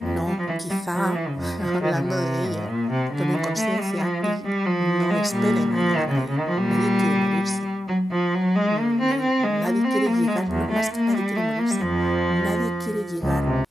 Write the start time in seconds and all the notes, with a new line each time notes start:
0.04 F2
0.27 G3
0.39 F3
0.48 E3
0.70 G3
0.94 F3
1.15 E3
1.28 C#3
1.39 F2
1.61 F3
1.82 D#3
1.94 C#3
2.04 C3
2.47 G#2
2.68 A#2
2.91 C3
3.12 D3
3.35 E3
3.58 A3
3.80 G3
4.02 F3
4.23 G#3
4.45 G3
4.66 F3
5.11 G#3
5.31 A#2 G3
5.74 F3
5.96 D#3
6.08 C#3
6.17 C3
6.29 C#3
6.39 D#3
6.48 F3
6.57 A#2 G3
7.88 F#3
8.11 F3
8.35 F#3
8.56 G#3
8.79 A#3
9.00 C4
9.11 C#4
9.21 C4
9.44 G#3
9.65 A#3
9.84 C4
10.07 A#3
10.27 G#3
10.40 F#3
10.50 E2
10.71 A3
10.94 A#3
11.15 G3
11.36 A3
11.59 A#3
11.71 G3
11.81 F2 F3
13.22 C#2
13.46 C3